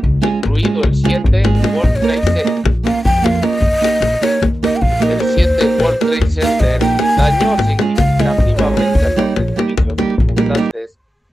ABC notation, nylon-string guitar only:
X:1
M:9/8
L:1/8
Q:3/8=101
K:Ebmix
V:1 name="Nylon-string guitar"
z [A,DFA] z [A,DFA] z [A,DFA] z [A,DFA] [A,DFA] | z [B,DFB] z [B,DFB] z [B,DFB] z [B,DFB] [B,DFB] | z [B,EGB] z [B,EGB] z [B,EGB] z [B,EGB] [B,EGB] | z [B,EGB] z [B,EGB] z [B,EGB] z [B,EGB] [B,EGB] |
z [A,DFA] z [A,DFA] z [A,DFA] z [A,DFA] [A,DFA] | z [G,B,EG] z [G,B,EG] z [G,B,EG] z [G,B,EG] [G,B,EG] |]